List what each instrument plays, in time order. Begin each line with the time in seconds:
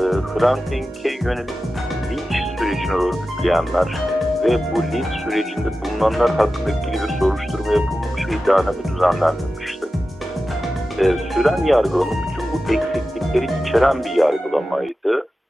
Already playing: grand piano G#3 B3 D#4 F#4 A#4
0.00 shaker
0.12 log drum bass G#1, kick, shaker
0.26 grand piano G#3 B3 D#4 F#4 A#4, shaker
0.39 log drum bass G#1, cross-stick, open hi-hat, shaker
0.53 grand piano G#3 B3 D#4 F#4 C#5, shaker
0.66 kick, shaker
0.82 shaker
0.94 open hi-hat, shaker
1.09 shaker
1.21 log drum bass F#1, kick, shaker
1.36 shaker
1.47 grand piano G#3 B3 D#4 F#4 A#4, cross-stick, snare, open hi-hat, shaker
1.63 log drum bass A#1, shaker
1.75 synth pluck F#5, kick, clap, shaker
1.89 log drum bass B1, grand piano G#3 B3 D#4 F#4 C#5, cross-stick, snare, shaker
2.03 log drum bass G#1, kick, cross-stick, open hi-hat, shaker
2.18 snare, shaker
2.29 log drum bass A#1, grand piano G#3 C4 C#4 F4 A#4, synth pluck G#5, kick, shaker
2.44 grand piano G#3 C4 C#4 F4 G#4, shaker
2.57 synth pluck A#5, cross-stick, open hi-hat, shaker
2.71 log drum bass A#1, grand piano G#3 C4 C#4 F4 A#4, shaker
2.85 kick, shaker
3.00 shaker
3.12 log drum bass G#1, open hi-hat, shaker
3.27 synth pluck C6, shaker
3.39 log drum bass A#1, kick, shaker
3.54 log drum bass A#1, shaker
3.65 grand piano G#3 C4 C#4 F4 C5, cross-stick, open hi-hat, shaker
3.81 log drum bass G#1, shaker
3.94 synth pluck D#5, kick, clap, shaker
4.08 grand piano G#3 C4 C#4 F4 A#4, cross-stick, shaker
4.21 kick, cross-stick, open hi-hat, shaker
4.36 shaker
4.47 log drum bass D#2, grand piano F#3 C#4 D#4 F4 A#4, synth pluck F5, kick, shaker
4.62 grand piano F#3 C#4 D#4 F4 A#4, shaker
4.75 log drum bass D#2, cross-stick, open hi-hat, shaker
4.89 grand piano F3 F#3 C#4 D#4 A#4, synth pluck F#5, shaker
5.03 synth pluck G5, kick, clap, shaker
5.18 shaker
5.30 synth pluck F#5, open hi-hat, shaker
5.45 shaker
5.57 log drum bass A#1, kick, shaker
5.72 shaker
5.84 grand piano F#3 C#4 D#4 F4 C#5, cross-stick, snare, open hi-hat, shaker
6.00 log drum bass C#2, shaker
6.12 synth pluck D#5, kick, clap, shaker
6.26 log drum bass D#2, grand piano F#3 C#4 D#4 F4 A#4, cross-stick, snare, shaker
6.39 log drum bass C2, kick, cross-stick, open hi-hat, shaker
6.54 snare, shaker
6.66 log drum bass C2, grand piano A#3 C4 D#4 G4 A#4, synth pluck F5, kick, shaker
6.80 grand piano A#3 C4 D#4 G4 C5, shaker
6.94 synth pluck G5, cross-stick, open hi-hat, shaker
7.08 log drum bass C2, grand piano A#3 C4 D#4 G4 C5, shaker
7.21 kick, shaker
7.36 shaker
7.48 log drum bass A#1, open hi-hat, shaker
7.63 synth pluck A#5, shaker
7.75 log drum bass C2, kick, shaker
7.91 log drum bass C2, shaker
8.02 grand piano A#3 C4 D#4 G4 C5, cross-stick, open hi-hat, shaker
8.18 log drum bass A#1, shaker
8.30 kick, clap, shaker
8.44 grand piano A#3 C4 D#4 G4 C5, cross-stick, shaker
8.56 grand piano G#3 B3 D#4 F#4 A#4, kick, cross-stick, open hi-hat, shaker
8.72 shaker
8.85 log drum bass G#1, kick, shaker
8.98 grand piano G#3 B3 D#4 F#4 C#5, shaker
9.12 log drum bass G#1, cross-stick, open hi-hat, shaker
9.26 grand piano G#3 B3 D#4 F#4 A#4, shaker
9.39 kick, shaker
9.55 shaker
9.67 open hi-hat, shaker
9.82 shaker
9.93 log drum bass F#1, kick, shaker
10.09 shaker
10.20 grand piano G#3 B3 D#4 F#4 A#4, cross-stick, snare, open hi-hat, shaker
10.36 log drum bass A#1, shaker
10.48 synth pluck F5, kick, clap, shaker
10.62 log drum bass B1, grand piano G#3 B3 D#4 F#4 B4, cross-stick, snare, shaker
10.76 log drum bass G#1, kick, cross-stick, open hi-hat, shaker
10.90 snare, shaker
11.02 log drum bass A#1, grand piano G#3 C4 C#4 F4 A#4, synth pluck G5, kick, shaker
11.17 grand piano G#3 C4 C#4 F4 A#4, shaker
11.30 synth pluck G#5, cross-stick, open hi-hat, shaker
11.44 log drum bass A#1, grand piano G#3 C4 C#4 F4 A#4, shaker
11.57 kick, shaker
11.73 shaker
11.85 log drum bass G#1, open hi-hat, shaker
12.00 synth pluck A#5, shaker
12.12 log drum bass A#1, kick, shaker
12.27 log drum bass A#1, shaker
12.38 grand piano G#3 C4 C#4 F4 A#4, cross-stick, open hi-hat, shaker
12.54 log drum bass G#1, shaker
12.66 synth pluck D#5, kick, clap, shaker
12.81 grand piano G#3 C4 C#4 F4 A#4, cross-stick, shaker
12.94 kick, cross-stick, open hi-hat, shaker
13.09 shaker
13.20 log drum bass D#2, grand piano F#3 C#4 D#4 F4 A#4, synth pluck F5, kick, shaker
13.35 grand piano F#3 C#4 D#4 F4 A#4, shaker
13.48 log drum bass D#2, synth pluck D#5, cross-stick, open hi-hat, shaker
13.62 grand piano F#3 C#4 D#4 F4 G#4, shaker
13.71 grand piano A#4
13.75 kick, clap, shaker
13.91 shaker
14.03 synth pluck F5, open hi-hat, shaker
14.18 shaker
14.32 synth pluck F#5
14.56 grand piano F3 F#3 C#4 D#4 A#4